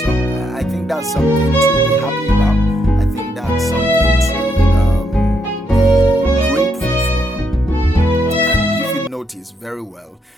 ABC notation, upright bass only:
X:1
M:2/4
L:1/16
Q:"Swing" 1/4=106
K:E
V:1 name="Upright bass" clef=bass
B,,,4 F,,2 z2 | D,,4 ^A,,,2 z2 | G,,,4 F,,,2 z2 | E,,,4 B,,,2 z2 |
^E,,,4 G,,,2 z2 | F,,,4 C,,2 z2 | B,,,4 A,,, B,,, C,, D,, | E,,4 G,,2 z2 |]